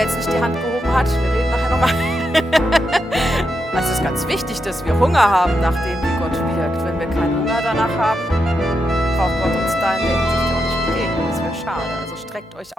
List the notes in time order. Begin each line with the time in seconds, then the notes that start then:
Already playing: E1 E2 E3 A3 C4 E4 A4 E5
0.26 E2 E3 G#3 B3 E4 G#4 E5
0.55 D5
0.83 B1 B2 E3 G#3 B3 E4 G#4 E5
1.13 E5
1.69 E2 E3 G#3 B3 E4 G#4
2.57 A1 A2 E3 B3 C4 A4
2.88 F5
3.15 E1 E2 E3 B3 C4 A4 E5
3.32 C5
3.47 E5
3.72 B1 B2 D#3 F#3 B3 D#4 F#4 F#5
3.99 F#1 F#2 D#3 F#3 B3 D#4 F#4
4.87 E2 E3 G#3 B3 E4 G#4
5.18 G#5
5.45 B1 B2 E3 G#3 B3 E4 G#4 F5
5.61 E5
5.75 G#5
6.02 E2 E3 A3 C#4 E4 A4 A5
6.30 E2 E3 A3 C#4 E4 A4
6.94 B1
7.02 C2
7.09 C#2
7.16 D2 D3 F3 A3 D4 F4 A4
7.46 E5
7.72 A1 A2 F3 A3 D4 F4 A4 D5
7.88 C5
8.02 D5
8.29 E2 E3 G#3 B3 E4 G#4 E5
8.45 F5
8.56 B1 B2 E3 G#3 B3 E4 G#4 D5
8.88 E5
9.22 F#1
9.29 G1
9.36 G#1
9.43 A1 A2 C3 A3 B3 C4 E4 A4
9.94 E6
9.99 E1 E2 C3 A3 B3 E4 A4 D6
10.28 C6
10.58 C6
10.87 A1 A2 C3 A3 B3 C4 E4 A4
11.01 B5
11.16 E2 D3 E3 G#3 B3 D4 E4 A5
11.75 A1 B3 C4 A4 E5 C6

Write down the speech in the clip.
jetzt nicht die Hand gehoben hat, wir reden nachher nochmal. also es ist ganz wichtig, dass wir Hunger haben nach dem, wie Gott wirkt. Wenn wir keinen Hunger danach haben, braucht Gott uns da in der Hinsicht ja auch nicht begegnen. Das wäre schade. Also streckt euch